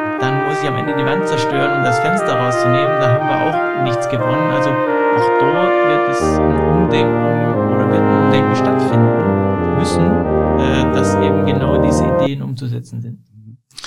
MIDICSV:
0, 0, Header, 1, 5, 480
1, 0, Start_track
1, 0, Key_signature, -3, "major"
1, 0, Tempo, 668151
1, 620, Time_signature, 4, 2, 24, 8
1, 4460, Tempo, 674916
1, 8768, End_track
2, 0, Start_track
2, 0, Title_t, "Cornet"
2, 0, Program_c, 0, 56
2, 618, Note_on_c, 0, 70, 82
2, 1069, Note_off_c, 0, 70, 0
2, 1093, Note_on_c, 0, 77, 94
2, 1572, Note_on_c, 0, 75, 97
2, 1582, Note_off_c, 0, 77, 0
2, 2289, Note_off_c, 0, 75, 0
2, 2293, Note_on_c, 0, 79, 87
2, 2527, Note_off_c, 0, 79, 0
2, 2531, Note_on_c, 0, 77, 89
2, 2773, Note_on_c, 0, 74, 81
2, 2784, Note_off_c, 0, 77, 0
2, 3009, Note_off_c, 0, 74, 0
2, 3014, Note_on_c, 0, 72, 101
2, 3249, Note_off_c, 0, 72, 0
2, 3253, Note_on_c, 0, 72, 84
2, 3492, Note_off_c, 0, 72, 0
2, 3497, Note_on_c, 0, 70, 94
2, 3968, Note_off_c, 0, 70, 0
2, 3976, Note_on_c, 0, 74, 97
2, 4449, Note_off_c, 0, 74, 0
2, 4460, Note_on_c, 0, 67, 68
2, 4692, Note_off_c, 0, 67, 0
2, 4696, Note_on_c, 0, 68, 70
2, 4932, Note_off_c, 0, 68, 0
2, 4935, Note_on_c, 0, 70, 72
2, 5171, Note_off_c, 0, 70, 0
2, 5175, Note_on_c, 0, 74, 69
2, 5410, Note_on_c, 0, 72, 71
2, 5420, Note_off_c, 0, 74, 0
2, 5650, Note_off_c, 0, 72, 0
2, 5654, Note_on_c, 0, 70, 71
2, 5890, Note_on_c, 0, 72, 80
2, 5900, Note_off_c, 0, 70, 0
2, 6130, Note_off_c, 0, 72, 0
2, 6134, Note_on_c, 0, 68, 70
2, 6368, Note_off_c, 0, 68, 0
2, 6373, Note_on_c, 0, 70, 70
2, 6678, Note_off_c, 0, 70, 0
2, 6850, Note_on_c, 0, 68, 67
2, 7304, Note_off_c, 0, 68, 0
2, 7330, Note_on_c, 0, 67, 70
2, 7565, Note_off_c, 0, 67, 0
2, 7570, Note_on_c, 0, 70, 68
2, 8281, Note_off_c, 0, 70, 0
2, 8293, Note_on_c, 0, 72, 68
2, 8768, Note_off_c, 0, 72, 0
2, 8768, End_track
3, 0, Start_track
3, 0, Title_t, "Trumpet"
3, 0, Program_c, 1, 56
3, 0, Note_on_c, 1, 63, 89
3, 129, Note_off_c, 1, 63, 0
3, 137, Note_on_c, 1, 67, 91
3, 608, Note_off_c, 1, 67, 0
3, 619, Note_on_c, 1, 62, 64
3, 854, Note_off_c, 1, 62, 0
3, 859, Note_on_c, 1, 63, 66
3, 1100, Note_on_c, 1, 65, 68
3, 1111, Note_off_c, 1, 63, 0
3, 1335, Note_off_c, 1, 65, 0
3, 1339, Note_on_c, 1, 69, 72
3, 1575, Note_on_c, 1, 67, 84
3, 1586, Note_off_c, 1, 69, 0
3, 1812, Note_off_c, 1, 67, 0
3, 1817, Note_on_c, 1, 65, 75
3, 2052, Note_on_c, 1, 67, 80
3, 2063, Note_off_c, 1, 65, 0
3, 2293, Note_off_c, 1, 67, 0
3, 2298, Note_on_c, 1, 63, 74
3, 2532, Note_off_c, 1, 63, 0
3, 2538, Note_on_c, 1, 65, 68
3, 2844, Note_off_c, 1, 65, 0
3, 3021, Note_on_c, 1, 63, 84
3, 3503, Note_on_c, 1, 62, 76
3, 3514, Note_off_c, 1, 63, 0
3, 3734, Note_off_c, 1, 62, 0
3, 3738, Note_on_c, 1, 65, 90
3, 4445, Note_off_c, 1, 65, 0
3, 4465, Note_on_c, 1, 63, 70
3, 4932, Note_off_c, 1, 63, 0
3, 4941, Note_on_c, 1, 62, 79
3, 5411, Note_off_c, 1, 62, 0
3, 5426, Note_on_c, 1, 60, 90
3, 6358, Note_off_c, 1, 60, 0
3, 6375, Note_on_c, 1, 62, 72
3, 7314, Note_off_c, 1, 62, 0
3, 7329, Note_on_c, 1, 63, 78
3, 8179, Note_off_c, 1, 63, 0
3, 8300, Note_on_c, 1, 63, 59
3, 8768, Note_off_c, 1, 63, 0
3, 8768, End_track
4, 0, Start_track
4, 0, Title_t, "Trombone"
4, 0, Program_c, 2, 57
4, 8298, Note_on_c, 2, 55, 68
4, 8523, Note_off_c, 2, 55, 0
4, 8539, Note_on_c, 2, 53, 69
4, 8768, Note_off_c, 2, 53, 0
4, 8768, End_track
5, 0, Start_track
5, 0, Title_t, "Bass trombone"
5, 0, Program_c, 3, 57
5, 4457, Note_on_c, 3, 39, 93
5, 4909, Note_off_c, 3, 39, 0
5, 4936, Note_on_c, 3, 46, 81
5, 5409, Note_off_c, 3, 46, 0
5, 5417, Note_on_c, 3, 44, 95
5, 6120, Note_off_c, 3, 44, 0
5, 6136, Note_on_c, 3, 48, 77
5, 6370, Note_off_c, 3, 48, 0
5, 6373, Note_on_c, 3, 46, 82
5, 6610, Note_on_c, 3, 43, 78
5, 6621, Note_off_c, 3, 46, 0
5, 6847, Note_off_c, 3, 43, 0
5, 6851, Note_on_c, 3, 41, 69
5, 7087, Note_off_c, 3, 41, 0
5, 7091, Note_on_c, 3, 41, 83
5, 7327, Note_off_c, 3, 41, 0
5, 7330, Note_on_c, 3, 39, 97
5, 7803, Note_off_c, 3, 39, 0
5, 7814, Note_on_c, 3, 43, 85
5, 8288, Note_off_c, 3, 43, 0
5, 8299, Note_on_c, 3, 39, 84
5, 8659, Note_off_c, 3, 39, 0
5, 8768, End_track
0, 0, End_of_file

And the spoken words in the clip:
dann muss ich am Ende die Wand zerstören, um das Fenster rauszunehmen. Da haben wir auch nichts gewonnen. Also auch dort wird es ein Umdenken oder wird ein Umdenken stattfinden müssen, äh, dass eben genau diese Ideen umzusetzen sind.